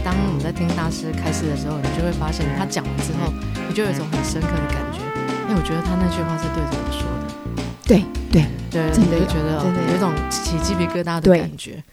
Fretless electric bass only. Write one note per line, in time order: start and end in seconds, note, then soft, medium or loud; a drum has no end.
0.12 0.49 C#2 medium
0.55 0.79 F2 medium
0.83 0.94 C2 medium
0.97 muted fretless electric bass stroke soft
1.12 1.55 F2 medium
1.55 1.68 C#2 medium
1.84 1.96 C#2 medium
1.99 muted fretless electric bass stroke soft
2.13 2.25 C#2 medium
2.28 muted fretless electric bass stroke soft
2.41 2.65 C#3 medium
2.86 3.09 C#2 medium
3.14 3.25 C#3 medium
3.27 muted fretless electric bass stroke soft
3.43 3.54 G#1 medium
3.72 muted fretless electric bass stroke soft
3.85 3.97 C#3 medium
4.15 4.38 C2 medium
4.42 4.55 A#1 medium
4.57 4.69 C2 medium
4.70 4.83 C2 medium
4.88 4.98 E2 medium
5.01 muted fretless electric bass stroke soft
5.16 5.75 C3 medium
5.85 muted fretless electric bass stroke soft
6.01 6.25 F2 medium
6.42 6.56 C2 medium
6.73 6.85 A#1 medium
7.00 7.13 A#1 medium
7.16 7.27 D2 medium
7.30 muted fretless electric bass stroke soft
7.45 7.69 A#1 medium
8.31 8.46 A#2 medium
8.44 8.68 A#1 medium
9.02 9.15 A1 medium
9.31 9.44 C2 medium
9.46 9.58 E2 medium
9.60 muted fretless electric bass stroke soft
9.76 10.35 C3 medium
10.46 muted fretless electric bass stroke soft
10.62 10.86 F2 medium